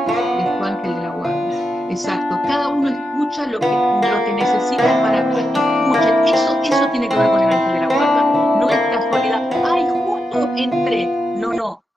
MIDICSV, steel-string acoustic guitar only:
0, 0, Header, 1, 2, 480
1, 0, Start_track
1, 0, Tempo, 789993
1, 44, Time_signature, 12, 3, 24, 8
1, 7036, End_track
2, 0, Start_track
2, 0, Title_t, "Steel-string acoustic guitar"
2, 0, Program_c, 0, 25
2, 37, Note_on_c, 0, 43, 71
2, 44, Note_on_c, 0, 65, 72
2, 278, Note_on_c, 0, 62, 55
2, 472, Note_off_c, 0, 43, 0
2, 508, Note_on_c, 0, 59, 60
2, 748, Note_off_c, 0, 65, 0
2, 756, Note_on_c, 0, 65, 67
2, 757, Note_on_c, 0, 50, 62
2, 1192, Note_off_c, 0, 50, 0
2, 1232, Note_off_c, 0, 62, 0
2, 1240, Note_on_c, 0, 62, 64
2, 1475, Note_off_c, 0, 65, 0
2, 1480, Note_on_c, 0, 43, 74
2, 1484, Note_on_c, 0, 65, 67
2, 1707, Note_off_c, 0, 62, 0
2, 1714, Note_on_c, 0, 62, 60
2, 1914, Note_off_c, 0, 43, 0
2, 1955, Note_off_c, 0, 59, 0
2, 2185, Note_off_c, 0, 65, 0
2, 2192, Note_on_c, 0, 65, 68
2, 2195, Note_on_c, 0, 50, 59
2, 2631, Note_off_c, 0, 50, 0
2, 2672, Note_off_c, 0, 62, 0
2, 2679, Note_on_c, 0, 62, 61
2, 2889, Note_off_c, 0, 65, 0
2, 2892, Note_off_c, 0, 62, 0
2, 2914, Note_on_c, 0, 48, 73
2, 2926, Note_on_c, 0, 52, 60
2, 2929, Note_on_c, 0, 58, 64
2, 2932, Note_on_c, 0, 60, 62
2, 2938, Note_on_c, 0, 64, 71
2, 3140, Note_off_c, 0, 60, 0
2, 3147, Note_on_c, 0, 60, 55
2, 3350, Note_off_c, 0, 48, 0
2, 3389, Note_off_c, 0, 58, 0
2, 3397, Note_on_c, 0, 58, 61
2, 3620, Note_off_c, 0, 52, 0
2, 3628, Note_off_c, 0, 64, 0
2, 3628, Note_on_c, 0, 52, 67
2, 3636, Note_on_c, 0, 64, 70
2, 4067, Note_off_c, 0, 52, 0
2, 4115, Note_off_c, 0, 60, 0
2, 4346, Note_off_c, 0, 64, 0
2, 4348, Note_on_c, 0, 48, 80
2, 4353, Note_on_c, 0, 64, 73
2, 4594, Note_on_c, 0, 60, 57
2, 4787, Note_off_c, 0, 48, 0
2, 4818, Note_off_c, 0, 58, 0
2, 4825, Note_on_c, 0, 58, 57
2, 5062, Note_off_c, 0, 64, 0
2, 5066, Note_on_c, 0, 52, 59
2, 5069, Note_on_c, 0, 64, 63
2, 5506, Note_off_c, 0, 52, 0
2, 5549, Note_off_c, 0, 60, 0
2, 5556, Note_on_c, 0, 60, 63
2, 5765, Note_off_c, 0, 58, 0
2, 5771, Note_off_c, 0, 60, 0
2, 5796, Note_off_c, 0, 64, 0
2, 5800, Note_on_c, 0, 65, 66
2, 5801, Note_on_c, 0, 43, 73
2, 6037, Note_off_c, 0, 65, 0
2, 6044, Note_on_c, 0, 65, 67
2, 6234, Note_off_c, 0, 43, 0
2, 6278, Note_on_c, 0, 59, 58
2, 6506, Note_off_c, 0, 65, 0
2, 6510, Note_on_c, 0, 50, 62
2, 6513, Note_on_c, 0, 65, 69
2, 6948, Note_off_c, 0, 50, 0
2, 6995, Note_off_c, 0, 65, 0
2, 7003, Note_on_c, 0, 65, 61
2, 7036, Note_off_c, 0, 59, 0
2, 7036, Note_off_c, 0, 65, 0
2, 7036, End_track
0, 0, End_of_file